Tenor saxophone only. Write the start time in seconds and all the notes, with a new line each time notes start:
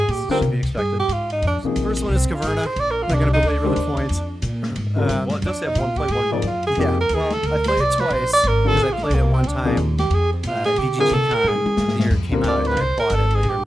Already playing: G#4
0.11 G4
0.31 C4
0.78 G#4
1.00 G4
1.13 F4
1.32 D#4
1.47 D4
2.15 C4
2.35 F4
2.47 G#4
2.66 C5
2.80 D5
2.91 A#4
3.03 F4
3.14 D4
3.33 D#4
3.48 D4
5.46 D4
5.65 D#4
5.79 F4
5.98 G4
6.12 G#4
6.33 C4
6.47 F4
6.66 G#4
6.80 G4
7.01 A#4
7.14 G#4
7.33 A4
7.47 A#4
7.68 C5
7.80 D5
8.00 B4
8.13 C5
8.33 D5
8.47 A#4
8.68 A4
8.83 G#4
8.93 F4
9.03 D4
9.15 A#3
9.34 C4
9.47 D4
9.99 G4
10.14 G#4
10.33 C4
10.47 F4
10.66 G#4
10.78 G4
11.00 G#4
11.13 A4
11.34 A#4
11.48 G#4
12.48 D5
12.67 B4
12.81 C5
13.00 A#4
13.14 A4
13.35 G#4
13.49 G4